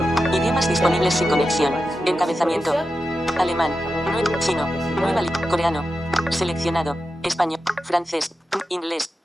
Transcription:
Already playing: E1 E2 G#3 E4 B4 G#5
0.04 G#4
0.19 E4 A5
0.35 B3
0.50 A3 B4 G#5
0.65 B3
0.81 D#4 F#5
0.97 F#4
1.13 D#4 F#5
1.28 B3
1.44 A3 D#4 G#5
1.60 B3
1.77 D#4
1.94 F#4
2.11 D#4
2.29 B3
2.47 E1 E2 B3 E4 G#4 B4 E5

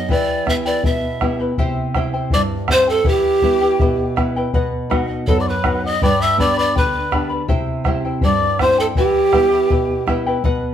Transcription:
Already playing: D#5 F#5
0.08 E3 E4 G4 B4 D5 E5 G5, bombo low
0.46 B3 E4 G4 B4 E5 G5, bombo rim, bombo low
0.65 E4 B4 D5 G5
0.83 B2 E4 B4 E5 G5, bombo low
1.21 B3 E4 G4 B4 E5 G5, bombo rim, bombo low
1.40 E4 B4 G5
1.58 C3 E4 G4 C5 E5 G5, bombo low
1.94 C4 E4 G4 C5 E5 G5, bombo rim, bombo low
2.13 E4 C5 G5
2.30 G2 E4 C5 D5 E5 G5 D6, bombo low
2.68 C4 E4 G4 C5 E5 G5, bombo rim, bombo low
2.73 C6
2.87 E4 A4 C5 G5 A5
3.04 E3 E4 G4 B4 E5 G5, bombo low
3.11 G5
3.42 B3 E4 G4 B4 E5 G5, bombo low
3.61 E4 B4 G5
3.79 B2 E4 B4 E5 G5, bombo low
4.16 B3 E4 G4 B4 E5 G5, bombo rim, bombo low
4.36 E4 B4 G5
4.53 B2 B4 D#5 F#5, bombo low
4.90 B3 D#4 F#4 B4 D#5 F#5, bombo rim, bombo low
5.09 D#5 F#5
5.27 F#2 A4 B4 D#5 F#5 A5, bombo low
5.40 D5 D6
5.48 B4 B5
5.64 B3 D#4 F#4 B4 D#5 F#5, bombo rim, bombo low
5.84 D#5 F#5 D#6
6.02 G2 G4 B4 D5 G5 B5 D6, bombo low
6.21 E5 E6
6.37 B3 D4 G4 B4 D5 G5 B5 D6, bombo low
6.57 B4 D5 B5 D6
6.75 D3 B4 D5 G5 B5, bombo low
7.11 B3 D4 G4 B4 D5 G5 B5, bombo rim, bombo low
7.30 B4 D5 B5
7.48 C3 E4 G4 C5 E5 G5, bombo low
7.84 C4 E4 G4 C5 E5 G5, bombo rim, bombo low
8.05 E4 C5 G5
8.21 G2 E4 C5 D5 E5 G5 D6, bombo low
8.59 C4 E4 G4 C5 E5 G5 C6, bombo rim, bombo low
8.78 E4 A4 C5 G5 A5
8.95 E3 E4 G4 B4 E5 G5, bombo low
9.33 B3 E4 G4 B4 E5 G5, bombo rim, bombo low
9.51 E4 B4 G5
9.70 B2 E4 B4 E5 G5, bombo low
10.06 B3 E4 G4 B4 E5 G5, bombo rim, bombo low
10.26 E4 B4 G5
10.44 B2 B4 D#5 F#5, bombo low

